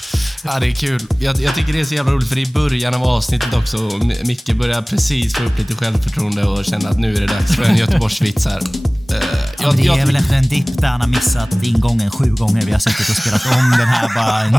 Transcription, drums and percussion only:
0.03 closed hi-hat medium
0.03 shaker soft
0.14 kick loud
0.14 shaker soft
0.27 closed hi-hat soft
0.38 shaker medium
0.51 closed hi-hat soft
0.51 shaker soft
0.62 kick loud
0.62 shaker soft
0.75 closed hi-hat soft
0.86 shaker medium
0.99 closed hi-hat medium
0.99 shaker medium
1.10 kick loud
1.10 shaker soft
1.35 kick medium
1.35 shaker medium
1.48 clap medium
1.48 closed hi-hat medium
1.48 shaker medium
1.59 kick loud
1.59 shaker soft
1.73 closed hi-hat soft
1.83 shaker medium
1.97 closed hi-hat medium
1.97 shaker medium
2.07 kick loud
2.07 shaker soft
2.21 closed hi-hat soft
2.32 shaker medium
2.45 closed hi-hat soft
2.45 shaker medium
2.56 kick loud
2.56 shaker soft
2.69 closed hi-hat soft
2.80 shaker medium
2.93 closed hi-hat medium
2.93 shaker medium
3.04 kick loud
3.04 shaker soft
3.28 kick medium
3.28 shaker medium
3.42 clap medium
3.42 closed hi-hat medium
3.42 shaker medium
3.53 kick loud
3.53 shaker soft
3.66 closed hi-hat soft
3.77 shaker medium
3.90 closed hi-hat soft
3.90 shaker medium
4.01 kick loud
4.01 shaker soft
4.14 closed hi-hat soft
4.25 shaker loud
4.38 closed hi-hat soft
4.38 shaker medium
4.49 kick loud
4.49 shaker soft
4.62 closed hi-hat soft
4.73 shaker medium
4.87 closed hi-hat medium
4.87 shaker medium
4.98 kick loud
4.98 shaker soft
5.11 closed hi-hat soft
5.22 kick medium
5.22 shaker medium
5.36 clap medium
5.36 closed hi-hat medium
5.36 shaker medium
5.46 kick loud
5.46 shaker soft
5.60 closed hi-hat soft
5.71 shaker medium
5.84 closed hi-hat medium
5.84 shaker medium
5.95 kick loud
5.95 shaker soft
6.08 closed hi-hat soft
6.19 shaker medium
6.32 closed hi-hat soft
6.32 shaker medium
6.43 kick loud
6.43 mid tom medium
6.43 shaker soft
6.56 closed hi-hat soft
6.67 muted conga soft
6.67 low conga loud
6.67 shaker medium
6.81 closed hi-hat medium
6.81 high conga medium
6.81 shaker medium
6.91 kick loud
6.91 muted conga soft
6.91 shaker soft
7.15 kick medium
7.15 muted conga soft
7.15 high conga medium
7.15 shaker medium
7.28 clap medium
7.28 closed hi-hat medium
7.28 high conga loud
7.28 shaker medium
7.40 kick loud
7.40 muted conga soft
7.40 high conga loud
7.40 shaker soft
7.53 closed hi-hat soft
7.53 high conga medium
7.64 mid tom medium
7.64 low conga medium
7.64 shaker medium
7.77 closed hi-hat medium
7.77 muted conga medium
7.77 shaker medium
7.88 kick loud
7.88 shaker soft
8.01 closed hi-hat soft
8.01 muted conga soft
8.13 shaker medium
8.25 closed hi-hat medium
8.25 muted conga soft
8.25 shaker soft
8.37 kick loud
8.37 mid tom medium
8.37 shaker soft
8.50 closed hi-hat soft
8.61 muted conga medium
8.61 low conga medium
8.61 shaker medium
8.74 closed hi-hat medium
8.74 high conga medium
8.74 shaker medium
8.85 kick loud
8.85 muted conga soft
8.85 shaker soft
9.09 kick medium
9.09 muted conga soft
9.09 high conga medium
9.09 shaker medium
9.22 clap medium
9.22 closed hi-hat medium
9.22 high conga loud
9.22 shaker medium
9.33 kick loud
9.33 muted conga soft
9.33 shaker soft
9.47 closed hi-hat soft
9.58 shaker medium
9.70 closed hi-hat medium
9.70 mid tom medium
9.70 muted conga soft
9.70 low conga medium
9.70 shaker soft
9.82 kick loud
9.82 shaker soft
9.95 closed hi-hat soft
9.95 muted conga soft
10.06 mid tom medium
10.06 high conga medium
10.06 shaker medium
10.19 closed hi-hat medium
10.19 muted conga soft
10.19 shaker soft
10.30 kick loud
10.30 mid tom medium
10.30 shaker soft
10.43 closed hi-hat soft
10.54 muted conga medium
10.54 low conga loud
10.54 shaker medium
10.67 closed hi-hat medium
10.67 high conga medium
10.67 shaker soft
10.78 kick loud
10.78 muted conga soft
10.78 shaker soft
11.02 kick medium
11.02 muted conga medium
11.02 high conga medium
11.02 shaker medium
11.15 clap medium
11.15 closed hi-hat medium
11.15 high conga medium
11.15 shaker soft
11.27 kick loud
11.27 muted conga soft
11.27 high conga loud
11.27 shaker soft
11.40 closed hi-hat soft
11.40 high conga medium
11.51 mid tom medium
11.51 low conga loud
11.51 shaker medium
11.64 closed hi-hat medium
11.64 muted conga medium
11.64 shaker soft
11.75 kick loud
11.75 shaker soft
11.88 closed hi-hat soft
11.88 muted conga soft
11.99 shaker medium
12.12 closed hi-hat medium
12.12 muted conga medium
12.12 shaker soft
12.23 kick loud
12.23 mid tom medium
12.23 shaker soft
12.37 closed hi-hat soft
12.48 muted conga medium
12.48 low conga loud
12.48 shaker medium
12.61 closed hi-hat medium
12.61 high conga medium
12.61 shaker soft
12.72 kick loud
12.72 muted conga soft
12.72 shaker soft

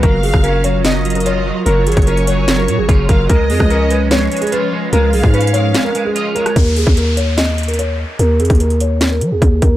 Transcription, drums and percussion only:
0.03 kick loud
0.03 closed hi-hat medium
0.23 open hi-hat medium
0.34 kick loud
0.34 cross-stick medium
0.44 closed hi-hat medium
0.64 closed hi-hat medium
0.85 snare loud
0.85 closed hi-hat medium
1.05 closed hi-hat medium
1.10 closed hi-hat medium
1.15 closed hi-hat medium
1.20 closed hi-hat medium
1.26 closed hi-hat medium
1.66 closed hi-hat medium
1.87 closed hi-hat medium
1.87 open hi-hat medium
1.92 closed hi-hat medium
1.97 kick loud
1.97 closed hi-hat soft
2.02 closed hi-hat soft
2.07 closed hi-hat medium
2.17 closed hi-hat soft
2.27 closed hi-hat medium
2.48 snare loud
2.48 closed hi-hat medium
2.68 closed hi-hat medium
2.89 kick loud
2.89 closed hi-hat medium
3.09 kick medium
3.09 closed hi-hat medium
3.29 kick loud
3.29 closed hi-hat medium
3.50 open hi-hat medium
3.60 kick loud
3.60 cross-stick medium
3.70 closed hi-hat medium
3.90 closed hi-hat medium
4.11 snare loud
4.11 closed hi-hat medium
4.32 closed hi-hat medium
4.37 closed hi-hat medium
4.42 closed hi-hat medium
4.47 closed hi-hat medium
4.52 closed hi-hat medium
4.93 closed hi-hat medium
5.13 open hi-hat medium
5.23 kick loud
5.34 closed hi-hat soft
5.41 closed hi-hat medium
5.47 closed hi-hat medium
5.54 closed hi-hat medium
5.74 snare loud
5.74 closed hi-hat medium
5.95 closed hi-hat medium
6.16 closed hi-hat medium
6.36 closed hi-hat medium
6.46 cross-stick medium
6.46 closed hi-hat medium
6.56 kick loud
6.56 closed hi-hat medium
6.76 open hi-hat medium
6.87 kick loud
6.97 closed hi-hat medium
7.17 closed hi-hat medium
7.38 snare loud
7.38 closed hi-hat medium
7.58 closed hi-hat medium
7.63 closed hi-hat medium
7.68 closed hi-hat medium
7.74 closed hi-hat medium
7.79 closed hi-hat medium
8.19 closed hi-hat medium
8.40 closed hi-hat medium
8.40 open hi-hat medium
8.45 closed hi-hat soft
8.50 kick loud
8.50 closed hi-hat soft
8.55 closed hi-hat medium
8.60 closed hi-hat medium
8.70 closed hi-hat soft
8.80 closed hi-hat medium
9.01 snare loud
9.01 closed hi-hat medium
9.21 closed hi-hat medium
9.42 kick loud
9.42 closed hi-hat medium
9.62 kick medium
9.62 closed hi-hat medium

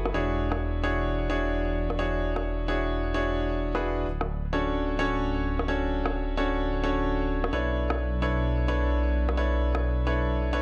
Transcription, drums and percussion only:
0.05 cross-stick soft
0.52 cross-stick medium
1.90 cross-stick soft
2.36 cross-stick medium
3.75 cross-stick soft
4.21 cross-stick medium
5.59 cross-stick soft
6.06 cross-stick soft
7.44 cross-stick soft
7.90 cross-stick medium
9.29 cross-stick soft
9.75 cross-stick medium

